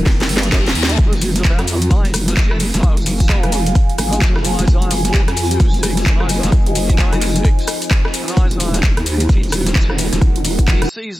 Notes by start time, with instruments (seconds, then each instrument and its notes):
Already playing: ambient pad D#4 A#4 F#5
0.06 wobble bass D#1, kick, snare, reverse cymbal
0.20 snare, closed hi-hat
0.29 wobble bass F#1, open hi-hat
0.37 snare
0.43 closed hi-hat
0.52 wobble bass D#1, kick, snare, clap
0.66 snare, closed hi-hat
0.75 wobble bass D#2, open hi-hat
0.83 snare
0.90 closed hi-hat
0.98 wobble bass F1, ambient pad F4, kick, closed hi-hat, shaker
1.13 closed hi-hat
1.21 closed hi-hat, open hi-hat, shaker
1.27 ambient pad C5
1.36 snare, closed hi-hat, shaker
1.45 wobble bass F1, kick, snare, clap, closed hi-hat, shaker
1.59 wobble bass F2, cross-stick, snare, closed hi-hat
1.68 closed hi-hat, open hi-hat, shaker
1.82 closed hi-hat, shaker
1.88 wobble bass F1, ambient pad G#5, kick, closed hi-hat, shaker
2.05 closed hi-hat
2.14 wobble bass F1, cross-stick, closed hi-hat, open hi-hat, shaker
2.24 ambient pad F5, snare, closed hi-hat
2.28 shaker
2.37 wobble bass F1, kick, snare, clap, closed hi-hat, shaker
2.51 cross-stick
2.60 closed hi-hat, open hi-hat, shaker
2.74 wobble bass F1, snare, closed hi-hat, shaker
2.83 wobble bass F1, kick, closed hi-hat, shaker
2.97 closed hi-hat
3.06 wobble bass F1, closed hi-hat, open hi-hat, shaker
3.20 kick, closed hi-hat, shaker
3.29 kick, snare, clap, closed hi-hat, shaker
3.43 wobble bass F1, cross-stick, closed hi-hat
3.52 closed hi-hat, open hi-hat, shaker
3.66 closed hi-hat, shaker
3.75 kick, closed hi-hat, shaker
3.90 closed hi-hat
3.98 wobble bass G#1, cross-stick, closed hi-hat, open hi-hat, shaker
4.13 closed hi-hat, shaker
4.21 wobble bass F1, kick, snare, clap, closed hi-hat, shaker
4.36 cross-stick, snare
4.45 closed hi-hat, open hi-hat, shaker
4.59 wobble bass F1, snare, closed hi-hat, shaker
4.68 wobble bass F1, kick, closed hi-hat, shaker
4.82 closed hi-hat
4.91 closed hi-hat, open hi-hat, shaker
5.05 snare, closed hi-hat, shaker
5.14 wobble bass F1, kick, snare, clap, closed hi-hat, shaker
5.25 wobble bass F2, ambient pad D#5, cross-stick, snare, closed hi-hat
5.37 closed hi-hat, open hi-hat, shaker
5.51 closed hi-hat, shaker
5.60 wobble bass F1, kick, closed hi-hat, shaker
5.74 closed hi-hat
5.83 wobble bass F1, cross-stick, closed hi-hat, open hi-hat, shaker
5.97 snare, closed hi-hat, shaker
6.06 wobble bass F1, kick, snare, clap, closed hi-hat, shaker
6.20 cross-stick
6.29 closed hi-hat, open hi-hat, shaker
6.43 wobble bass F1, snare, closed hi-hat, shaker
6.52 wobble bass F1, kick, closed hi-hat, shaker
6.66 closed hi-hat
6.75 wobble bass F1, closed hi-hat, open hi-hat, shaker
6.90 kick, closed hi-hat, shaker
6.98 kick, snare, clap, closed hi-hat, shaker
7.13 wobble bass F1, cross-stick, closed hi-hat, shaker
7.22 clap, closed hi-hat, open hi-hat, shaker
7.36 closed hi-hat, shaker
7.45 kick, closed hi-hat, shaker
7.59 closed hi-hat
7.68 cross-stick, closed hi-hat, open hi-hat, shaker
7.82 closed hi-hat, shaker
7.91 kick, snare, clap, closed hi-hat, shaker
8.05 cross-stick, snare
8.14 closed hi-hat, open hi-hat, shaker
8.28 snare, closed hi-hat, shaker
8.37 wobble bass D#1, ambient pad D#4, kick, closed hi-hat, shaker
8.51 closed hi-hat
8.60 closed hi-hat, open hi-hat, shaker
8.74 ambient pad A#4, snare, closed hi-hat, shaker
8.83 wobble bass D#1, kick, snare, clap, closed hi-hat, shaker
8.97 wobble bass D#2, cross-stick, snare, closed hi-hat
9.06 closed hi-hat, open hi-hat, shaker
9.20 closed hi-hat, shaker
9.29 wobble bass D#1, kick, closed hi-hat, shaker
9.36 ambient pad F#5
9.43 closed hi-hat
9.52 wobble bass D#1, cross-stick, closed hi-hat, open hi-hat, shaker
9.66 snare, closed hi-hat, shaker
9.75 wobble bass D#1, kick, snare, clap, closed hi-hat, shaker
9.90 cross-stick
9.98 closed hi-hat, open hi-hat, shaker
10.13 wobble bass D#1, snare, closed hi-hat, shaker
10.21 wobble bass D#1, kick, closed hi-hat, shaker
10.36 closed hi-hat
10.45 wobble bass D#1, closed hi-hat, open hi-hat, shaker
10.59 kick, closed hi-hat, shaker
10.68 kick, snare, clap, closed hi-hat, shaker
10.82 wobble bass D#1, cross-stick, closed hi-hat